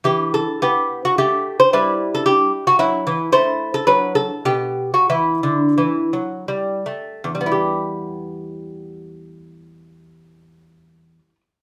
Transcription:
<<
  \new Staff \with { instrumentName = "Lute" } { \time 3/4 \key e \minor \tempo 4 = 91 << { g'8 a'8 g'8. fis'16 g'8. c''16 | b'8. a'16 g'8. fis'16 e'4 | c''8. a'16 b'8 a'8 g'8. fis'16 | e'2~ e'8 r8 |
<e, g b e' g'>2.~ | <e, g b e' g'>2. | } \\ { e'2. | e'2. | e'2 r4 | r2. |
r2. | r2. | } >> }
  \new Staff \with { instrumentName = "Lute" } { \clef bass \time 3/4 \key e \minor e4 b4 a4 | g2 fis8 e8 | a4 fis4 b,4 | e8 d8 e8 fis8 g8 a8 |
r2. | r2. | }
>>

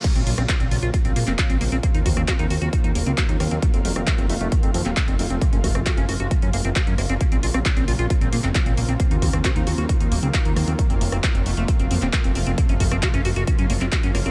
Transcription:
<<
  \new Staff \with { instrumentName = "Acid bass" } { \time 4/4 \key bes \minor \tempo 4 = 134 bes16 c'16 f'16 c'16 f'16 c'16 f'16 f'16 f'16 c'16 bes16 c'16 f'16 c'16 bes16 c'16 | bes16 ees'16 ges'16 c'16 ges'16 ees'16 ges'16 ges'16 ges'16 ees'16 bes16 c'16 ges'16 ees'16 bes16 c'16 | a16 c'16 a16 c'16 a16 c'16 a16 a16 a16 c'16 c'16 c'16 a16 c'16 c'16 c'16 | bes16 des'16 ges'16 c'16 ges'16 des'16 ges'16 ges'16 ges'16 des'16 bes16 c'16 ges'16 des'16 bes16 c'16 |
bes16 c'16 f'16 c'16 f'16 c'16 f'16 f'16 f'16 c'16 bes16 c'16 f'16 c'16 bes16 c'16 | bes16 ees'16 ges'16 c'16 ges'16 ees'16 ges'16 ges'16 ges'16 ees'16 bes16 c'16 ges'16 ees'16 bes16 c'16 | a16 c'16 a16 c'16 a16 c'16 a16 a16 a16 c'16 c'16 c'16 a16 c'16 c'16 c'16 | bes16 des'16 ges'16 c'16 ges'16 des'16 ges'16 ges'16 ges'16 des'16 bes16 c'16 ges'16 des'16 bes16 c'16 | }
  \new Staff \with { instrumentName = "Analog synth bass" } { \clef bass \time 4/4 \key bes \minor r16 bes,,16 bes,,16 bes,,16 r16 bes,,16 bes,,16 bes,,16 r16 bes,,16 bes,16 f,,16 r16 bes,,16 bes,,16 bes,,16 | r16 ees,16 ees,16 ees,16 r16 ees,16 ees,16 ees,16 r16 ees,16 ees,,16 des,16 r16 ees,16 ees,16 ees,16 | r16 f,,16 f,,16 f,,16 r16 f,,16 f,,16 f,,16 r16 f,,16 f,16 ees,,16 r16 f,,16 f,,16 f,,16 | r16 ges,,16 ges,,16 ges,,16 r16 ges,,16 ges,,16 ges,,16 r16 ges,16 ges,,16 ges,,16 r16 ges,16 ges,,16 ges,,16 |
r16 bes,,16 bes,,16 bes,,16 r16 bes,,16 bes,,16 bes,,16 r16 bes,,16 bes,16 f,,16 r16 bes,,16 bes,,16 bes,,16 | r16 ees,16 ees,16 ees,16 r16 ees,16 ees,16 ees,16 r16 ees,16 ees,,16 des,16 r16 ees,16 ees,16 ees,16 | r16 f,,16 f,,16 f,,16 r16 f,,16 f,,16 f,,16 r16 f,,16 f,16 ees,,16 r16 f,,16 f,,16 f,,16 | r16 ges,,16 ges,,16 ges,,16 r16 ges,,16 ges,,16 ges,,16 r16 ges,16 ges,,16 ges,,16 r16 ges,16 ges,,16 ges,,16 | }
  \new DrumStaff \with { instrumentName = "Drums" } \drummode { \time 4/4 <cymc hh bd>16 hh16 hho16 <hh ss>16 <hc hh bd>16 hh16 hho16 hh16 <hh bd>16 hh16 hho16 <hc hh>16 <hc hh bd>16 hh16 hho16 hh16 | <hh bd>16 hh16 <hho bd>16 <hh ss>16 <hc hh bd>16 hh16 hho16 hh16 <hh bd>16 hh16 hho16 hh16 <hc hh bd>16 hh16 <hho ss>16 hh16 | <hh bd>16 hh16 hho16 <hh ss>16 <hc hh bd>16 hh16 hho16 hh16 <hh bd>16 hh16 hho16 <hc hh>16 <hc hh bd>16 hh16 hho16 hh16 | <hh bd>16 hh16 <hho bd>16 <hh ss>16 <hc hh bd>16 hh16 hho16 hh16 <hh bd>16 hh16 hho16 hh16 <hc hh bd>16 hh16 <hho ss>16 hh16 |
<hh bd>16 hh16 hho16 <hh ss>16 <hc hh bd>16 hh16 hho16 hh16 <hh bd>16 hh16 hho16 <hc hh>16 <hc hh bd>16 hh16 hho16 hh16 | <hh bd>16 hh16 <hho bd>16 <hh ss>16 <hc hh bd>16 hh16 hho16 hh16 <hh bd>16 hh16 hho16 hh16 <hc hh bd>16 hh16 <hho ss>16 hh16 | <hh bd>16 hh16 hho16 <hh ss>16 <hc hh bd>16 hh16 hho16 hh16 <hh bd>16 hh16 hho16 <hc hh>16 <hc hh bd>16 hh16 hho16 hh16 | <hh bd>16 hh16 <hho bd>16 <hh ss>16 <hc hh bd>16 <hh ss>16 hho16 hh16 <hh bd>16 hh16 hho16 <hc hh>16 <hc hh bd>16 hh16 <hho ss>16 hh16 | }
>>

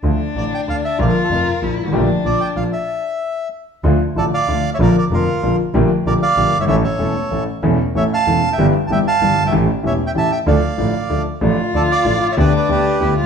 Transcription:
<<
  \new Staff \with { instrumentName = "Bandoneon" } { \time 3/4 \key d \minor \tempo 4 = 190 r4 d''8 g''8 f''8 e''8 | d''16 bes'8 a'16 bes'4. r8 | r4 d''8 g''8 f''8 e''8~ | e''2 r4 |
r4 <a' d''>8 <d'' f''>4~ <d'' f''>16 <cis'' e''>16 | <bes' d''>8 <bes' d''>8 <f' bes'>4. r8 | r4 <bes' d''>8 <d'' f''>4~ <d'' f''>16 <cis'' e''>16 | <cis'' e''>8 <a' cis''>2 r8 |
r4 <cis'' e''>8 <f'' a''>4~ <f'' a''>16 <e'' g''>16~ | <e'' g''>16 r8 r32 a''32 <e'' g''>8 <f'' a''>4~ <f'' a''>16 <e'' g''>16~ | <e'' g''>16 r8. \tuplet 3/2 { <cis'' e''>8. r16 <e'' g''>8 } <e'' a''>8 <e'' g''>8 | <d'' f''>2~ <d'' f''>8 r8 |
r4 <a' d''>8 <d'' f''>4~ <d'' f''>16 <cis'' e''>16 | <b' d''>8 <b' d''>8 <g' b'>4. r8 | }
  \new Staff \with { instrumentName = "Cello" } { \time 3/4 \key d \minor d'2. | f'2 e'4 | d'2. | r2. |
r2. | r2. | r2. | r2. |
r2. | r2. | r2. | r2. |
f'2. | d'2 e'8 f'8 | }
  \new Staff \with { instrumentName = "Grand piano" } { \clef bass \time 3/4 \key d \minor <d, d f a f'>8 r8 <a,, a,>8 r8 <d, d>8 r8 | <bes,, bes, d f bes f'>8 r8 <f,, f,>8 r8 <bes,, bes,>8 r32 g,,32 gis,,32 a,,32 | <bes,, bes, d a bes g'>8 r8 <bes,, bes,>8 r8 <bes,, bes,>8 r8 | r2. |
<d, d f a f'>8 r8 <a,, a, d f a f'>8 r8 <d, d f a f'>8 r8 | <bes,, bes, d f bes f'>8 r8 <f,, f, d f bes f'>8 r8 <bes,, bes, d f bes f'>8 r8 | <bes,, bes, d a bes g'>8 r8 <bes,, bes, d a bes g'>8 r8 <bes,, bes, d a bes g'>8 r32 fis,,32 g,,32 gis,,32 | <a,, a, e a cis' a'>8 r8 <e,, e, e a cis' a'>8 r8 <a,, a, e a cis' a'>8 r8 |
<e,, e, e a cis' a'>8 r8 <a,, a, e a cis' a'>8 r8 <e,, e, e a cis' a'>8 r8 | <g,, g, e g b g'>8 r8 <g,, g, e g b g'>8 r8 <g,, g, e g b g'>8 r32 fis,,32 g,,32 gis,,32 | <a,, a, e a cis' g'>8 r8 <e,, e, e a cis' g'>8 r8 <a,, a, e a cis' g'>8 r8 | <d, d f a d' a'>8 r8 <a,, a, f a d' a'>8 r8 <d, d f a d' a'>8 r8 |
<a,, a, f a d' a'>8 r8 <d, d f a d' a'>8 r8 <a,, a, f a d' a'>8 r8 | <d, d a b g'>8 r8 <d, d a b g'>8 r8 <d, d a b g'>8 r32 cis,32 r16 | }
  \new Staff \with { instrumentName = "Double bass" } { \clef bass \time 3/4 \key d \minor d,8 r8 a,,8 r8 d,8 r8 | bes,,8 r8 f,,8 r8 bes,,8 gis,,8 | bes,,8 r8 bes,,8 r8 bes,,8 r8 | r2. |
d,8 r8 a,,8 r8 d,8 r8 | bes,,8 r8 f,,8 r8 bes,,8 r8 | bes,,8 r8 bes,,8 r8 bes,,8 g,,8 | a,,8 r8 e,,8 r8 a,,8 r8 |
e,,8 r8 a,,8 r8 e,,8 r8 | g,,8 r8 g,,8 r8 g,,8 g,,8 | a,,8 r8 e,,8 r8 a,,8 r8 | d,8 r8 a,,8 r8 d,8 r8 |
a,,8 r8 d,8 r8 a,,8 r8 | d,8 r8 d,8 r8 d,8 d,8 | }
>>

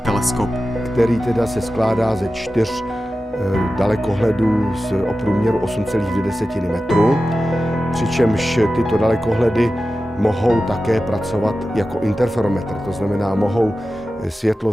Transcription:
<<
  \new Staff \with { instrumentName = "Grand piano" } { \time 4/4 \key fis \mixolydian \tempo 4 = 69 << { b''8 r2. r8 | b''8 r2. r8 | b''8 r2. r8 | ais''8 r2. r8 | } \\ { r16 fis''16 dis''16 b'16 b''16 fis''16 dis''16 b'16 b''16 fis''16 dis''16 b'16 b''16 fis''16 dis''16 b'16 | r16 a''16 dis''16 b'16 b''16 a''16 dis''16 b'16 b''16 a''16 dis''16 b'16 b''16 a''16 dis''16 b'16 | r16 gis''16 e''16 b'16 b''16 gis''16 e''16 b'16 b''16 gis''16 e''16 b'16 b''16 gis''16 e''16 b'16 | r16 fis''16 cis''16 ais'16 ais''16 fis''16 cis''16 ais'16 ais''16 fis''16 cis''16 ais'16 ais''16 fis''16 cis''16 ais'16 | } >> }
  \new Staff \with { instrumentName = "Grand piano" } { \clef bass \time 4/4 \key fis \mixolydian <b,, b,>4 b4 fis4 b4 | <b,, b,>4 b4 fis4 b4 | <e,, e,>4 b4 b,4 b4 | <fis,, fis,>4 ais4 cis4 ais4 | }
>>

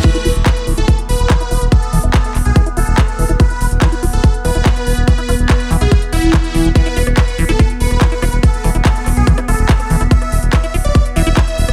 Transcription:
<<
  \new Staff \with { instrumentName = "Supersaw synth" } { \time 4/4 \key e \major \tempo 4 = 143 b'8 r8 b'8 r16 a'8 r16 b'4~ b'16 r16 | a'8 r8 a'8 r16 gis'8 r16 a'4~ a'16 r16 | b'8 r8 b'8 r16 a'8 r16 b'4~ b'16 r16 | b'8 r8 b'8 r16 gis'8 r16 e'4~ e'16 r16 |
b'8 r8 b'8 r16 a'8 r16 b'4~ b'16 r16 | a'8 r8 a'8 r16 gis'8 r16 a'4~ a'16 r16 | e''8 r8 e''8 r16 d''8 r16 e''4~ e''16 r16 | }
  \new Staff \with { instrumentName = "Acid bass" } { \time 4/4 \key e \major e16 e'16 f'16 r8. e16 e'16 f'16 r8. e16 e'16 f'16 r16 | r8 e16 e'16 f'16 r8. e16 e'16 f'16 r8. e16 e'16 | f'16 r8. e16 e'16 f'16 r8. e16 e'16 f'16 r8. | e16 e'16 f'16 r8. e16 e'16 f'16 r16 e'16 r16 e16 r16 e16 f16 |
e16 e'16 f'16 r8. e16 e'16 f'16 r8. e16 e'16 f'16 r16 | r8 e16 e'16 f'16 r8. e16 e'16 f'16 r8. e16 e'16 | f'16 r8. e16 e'16 f'16 r8. e16 e'16 f'16 r8. | }
  \new Staff \with { instrumentName = "Synth drone" } { \time 4/4 \key e \major b1~ | b1~ | b1~ | b1~ |
b1~ | b1~ | b1 | }
  \new Staff \with { instrumentName = "Analog synth bass" } { \clef bass \time 4/4 \key e \major r8 e,,16 e,,16 r8 d,,16 d,,16 r8 e,,16 e,,16 r8 e,,16 e,,16 | r8 e,,16 e,,16 r8 e,,16 b,,16 r8 e,,16 e,,16 r8 e,,16 e,,16 | r8 e,,16 e,,16 r8 d,,16 d,,16 r8 e,,16 e,,16 r8 e,,16 e,,16 | r8 e,,16 e,,16 r8 e,,16 b,,16 r8 e,,16 e,,16 r8 d,,16 e,,16 |
r8 e,,16 e,,16 r8 d,,16 d,,16 r8 e,,16 e,,16 r8 e,,16 e,,16 | r8 e,,16 e,,16 r8 e,,16 b,,16 r8 e,,16 e,,16 r8 e,,16 e,,16 | r8 e,,16 e,,16 r8 d,,16 d,,16 r8 e,,16 e,,16 r8 e,,16 e,,16 | }
  \new DrumStaff \with { instrumentName = "Drums" } \drummode { \time 4/4 <cymc hh bd>16 hh16 hho16 hh16 <hc hh bd>16 hh16 hho16 hh16 <hh bd>16 hh16 hho16 hh16 <hc hh bd>16 hh16 hho16 hh16 | <hh bd>16 hh16 hho16 hh16 <hc hh bd>16 hh16 <hc hho>16 hh16 <hh bd>16 hh16 hho16 hh16 <hc hh bd>16 hh16 hho16 hh16 | <hh bd>16 hh16 hho16 hh16 <hc hh bd>16 hh16 hho16 hh16 <hh bd>16 hh16 hho16 hh16 <hc hh bd>16 hh16 hho16 hh16 | <hh bd>16 hh16 hho16 hh16 <hc hh bd>16 hh16 <hc hho>16 hh16 <hh bd>16 hh16 hho16 hh16 <hc hh bd>16 hh16 hho16 hh16 |
<hh bd ss>16 hh16 hho16 <hh ss>16 <hc hh bd>16 hh16 hho16 <hh ss>16 <hh bd>16 hh16 hho16 <hh ss>16 <hc hh bd>16 hh16 <hho ss>16 hh16 | <hh bd>16 hh16 <hho ss>16 hh16 <hc hh bd>16 hh16 <hc hho ss>16 hh16 <hh bd>16 <hh ss>16 hho16 hh16 <hc hh bd>16 <hh ss>16 hho16 hh16 | <hh bd>16 <hh ss>16 hho16 hh16 <hc hh bd ss>16 hh16 hho16 hh16 <hh bd ss>16 hh16 hho16 hh16 <hc hh bd ss>16 hh16 hho16 <hh ss>16 | }
>>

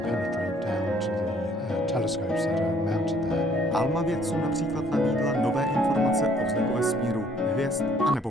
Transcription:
<<
  \new Staff \with { instrumentName = "Flute" } { \time 4/4 \key aes \mixolydian \tempo 4 = 147 ees''4 des''4 c''4. r8 | \key cis \minor r4. dis''8 e''8 r4. | r8 dis''8 e''8 r2 r8 | b'8 dis''8 fis''8 a''8 gis''8 fis''8 e''8 dis''8 |
cis''8 fis'8 r2 r8 cis'''8 | }
  \new Staff \with { instrumentName = "Nylon-string guitar" } { \time 4/4 \key aes \mixolydian << { <f bes ees'>4. <ges c' ees'>4. <ges c' ees'>4 | \key cis \minor <e b dis'>4 r8 <e b dis'>4. <e b dis'>4 | <e b dis'>4 <e b dis'>4. <e ais d'>4. | <a cis' dis'>8 r8 <a cis' dis'>8 r8 <a cis' dis'>8 <a cis' dis'>4. |
<a cis' dis'>2 <a cis' dis'>8 r8 <a cis' dis'>8 <gis dis' fis'>8 | } \\ { des2 aes,2 | cis2 gis,2 | cis2 gis,4 r4 | b,2 fis2 |
b,2 fis4 r4 | } >> }
>>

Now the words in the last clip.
penetrate down to the uh, telescopes that are mounted there. Alma vědcům například nabídla nové informace o vzniku vesmíru, hvězd a nebo